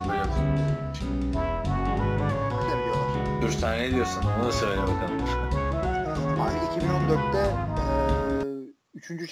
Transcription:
0.04 E2 G2, ride
0.08 G4
0.24 E2, kick, ride
0.29 E4
0.36 D2 G3 B3 C#4, hi-hat pedal
0.56 snare, ride
0.68 C#2, ride
1.00 B1 G3 B3 C#4, hi-hat pedal, ride
1.21 ride
1.32 E1 E2 E4, ride
1.64 F#1 F#2 F#4, hi-hat pedal, ride
1.85 E3 G#3 D4 F#4, ride
1.97 G#1 B2 B4, ride
2.17 D3 D5, ride
2.29 A1 C#3 C#5, hi-hat pedal, ride
2.50 B2 B4, ride
2.61 B1, ride
2.82 muted upright bass stroke
2.93 C#2, hi-hat pedal, ride
3.13 E3 G#3 D4 F#4, ride
3.25 D2, ride
3.46 snare
3.58 E2, hi-hat pedal, ride
3.79 ride
3.90 F#2 F#4, ride
4.22 G#2 G#4, hi-hat pedal, ride
4.42 C#3 C#5, muted upright bass stroke, ride
4.54 A2, snare, ride
4.75 B2 E3 A3 C#4 B4, kick
4.86 F#2 A2 A4, hi-hat pedal, ride
5.07 A2 D#3 A3 C#4 A4, ride
5.18 B1 B2 B4, ride
5.51 C#2 C#3 C#5, hi-hat pedal, ride
5.71 E3 E5, ride
5.82 B1 F#3 F#5, ride
6.04 D#3 D#5, muted upright bass stroke
6.15 D#2 C#3 C#5, hi-hat pedal, ride
6.35 E2 E3 G#3 D4 E4 F#4, ride
6.47 E2, ride
6.67 muted upright bass stroke
6.80 D2 F#2 F#4, hi-hat pedal, ride
7.00 G#3 B3 F4, ride
7.12 C#2 B2 B4, ride
7.33 G#2 G#4, snare
7.44 G#1 F2 F4, hi-hat pedal, ride
7.67 D#2 D#4
7.76 B1, ride
8.08 C#2 D#3 A3 C#4, hi-hat pedal, ride
8.20 B1
8.29 A1, ride
8.40 ride

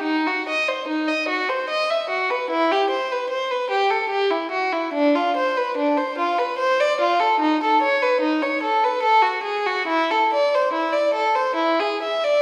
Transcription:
0.03 D#4
0.27 F#4
0.49 D#5
0.69 C5
0.88 D#4
1.08 D#5
1.29 F#4
1.49 C5
1.69 D#5
1.90 E5
2.10 F#4
2.30 B4
2.50 E4
2.71 G4
2.90 C5
3.12 B4
3.30 C5
3.51 B4
3.70 G4
3.90 A4
4.10 G4
4.31 E4
4.51 F#4
4.73 E4
4.94 D4
5.16 F4
5.37 C5
5.57 B4
5.77 D4
5.98 C5
6.18 F4
6.39 B4
6.58 C5
6.81 D5
7.01 F4
7.20 A4
7.40 D#4
7.64 A4
7.82 C#5
8.02 B4
8.21 D#4
8.42 C#5
8.63 A4
8.84 B4
9.03 A4
9.22 F#4
9.43 G#4
9.66 F#4
9.87 E4
10.11 A4
10.34 D5
10.55 C5
10.73 E4
10.92 D5
11.14 A4
11.35 C5
11.55 E4
11.80 G#4
12.02 E5
12.24 D5

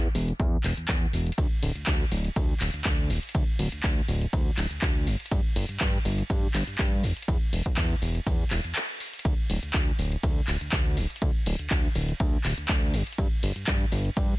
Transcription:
0.15 E1, open hi-hat
0.28 closed hi-hat
0.40 E2, kick, closed hi-hat
0.64 E1, clap, open hi-hat
0.77 E2, closed hi-hat
0.89 E2, kick, clap, closed hi-hat
1.13 E1, open hi-hat
1.26 closed hi-hat
1.32 closed hi-hat
1.38 D2, kick, closed hi-hat, ride
1.63 D1, open hi-hat
1.75 D2, closed hi-hat
1.87 D2, kick, clap, closed hi-hat, ride
2.12 D1, open hi-hat
2.25 closed hi-hat
2.36 D2, kick, closed hi-hat, ride
2.60 D1, clap, open hi-hat
2.74 D2, closed hi-hat
2.85 D2, kick, clap, closed hi-hat, ride
3.10 D1, open hi-hat
3.23 closed hi-hat
3.29 closed hi-hat
3.35 D2, kick, closed hi-hat, ride
3.59 D1, open hi-hat
3.72 D2, closed hi-hat
3.83 D2, kick, clap, closed hi-hat, ride
4.08 D1, open hi-hat
4.21 closed hi-hat
4.33 D2, kick, closed hi-hat, ride
4.57 D1, clap, open hi-hat
4.71 D2, closed hi-hat
4.82 D2, kick, clap, closed hi-hat, ride
5.07 G1, open hi-hat
5.20 closed hi-hat
5.26 closed hi-hat
5.31 G2, kick, closed hi-hat, ride
5.56 G1, open hi-hat
5.69 G2, closed hi-hat
5.80 G2, kick, clap, closed hi-hat, ride
6.05 G1, open hi-hat
6.18 closed hi-hat
6.30 G2, kick, closed hi-hat, ride
6.54 G1, clap, open hi-hat
6.67 G2, closed hi-hat
6.79 G2, kick, clap, closed hi-hat, ride
7.03 E1, open hi-hat
7.17 closed hi-hat
7.22 closed hi-hat
7.28 E2, kick, closed hi-hat, ride
7.53 E1, open hi-hat
7.66 E2, kick, closed hi-hat
7.77 E2, kick, clap, closed hi-hat, ride
8.02 E1, open hi-hat
8.15 closed hi-hat
8.26 E2, kick, closed hi-hat, ride
8.51 E1, clap, open hi-hat
8.64 E2, closed hi-hat
8.75 clap, closed hi-hat, ride
9.00 open hi-hat
9.14 closed hi-hat
9.19 closed hi-hat
9.25 D2, kick, closed hi-hat, ride
9.50 D1, open hi-hat
9.63 D2, closed hi-hat
9.74 D2, kick, clap, closed hi-hat, ride
9.99 D1, open hi-hat
10.12 closed hi-hat
10.23 D2, kick, closed hi-hat, ride
10.48 D1, clap, open hi-hat
10.61 D2, closed hi-hat
10.72 D2, kick, clap, closed hi-hat, ride
10.97 D1, open hi-hat
11.10 closed hi-hat
11.16 closed hi-hat
11.22 D2, kick, closed hi-hat, ride
11.46 D1, open hi-hat
11.59 D2, closed hi-hat
11.70 D2, kick, clap, closed hi-hat, ride
11.95 D1, open hi-hat
12.09 closed hi-hat
12.20 D2, kick, closed hi-hat, ride
12.44 D1, clap, open hi-hat
12.58 D2, closed hi-hat
12.69 D2, kick, clap, closed hi-hat, ride
12.94 G1, open hi-hat
13.07 closed hi-hat
13.13 closed hi-hat
13.18 G2, kick, closed hi-hat, ride
13.43 G1, open hi-hat
13.56 G2, closed hi-hat
13.67 G2, kick, clap, closed hi-hat, ride
13.92 G1, open hi-hat
14.05 closed hi-hat
14.17 G2, kick, closed hi-hat, ride

